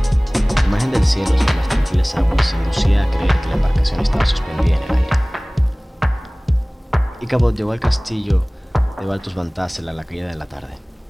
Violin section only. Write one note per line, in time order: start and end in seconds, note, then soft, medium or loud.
0.00 0.78 B3 medium
0.00 0.10 E4 medium
0.00 0.78 G#4 medium
0.12 1.92 D#4 medium
0.12 1.92 F#4 medium
0.80 1.93 C#4 medium
0.80 1.93 A#4 medium
1.94 3.74 C#4 medium
1.94 3.74 E4 medium
1.94 4.41 G#4 medium
1.94 4.41 B4 medium
3.76 5.56 D#4 medium
3.76 5.56 F#4 medium
4.44 5.56 A#4 medium
4.44 5.56 C#5 medium